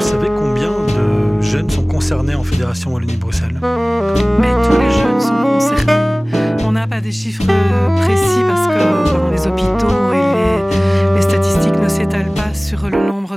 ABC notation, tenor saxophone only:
X:1
M:4/4
L:1/16
Q:"Swing" 1/4=73
K:F#phr
V:1 name="Tenor saxophone"
^G,8- G, z6 z | z B, ^A, G, ^G, B, A, C B, A, C D ^D2 z2 | z4 G B, E G F ^E ^D =D ^B, ^D, F, ^A, | B, C A, G,8- G,2 z3 |]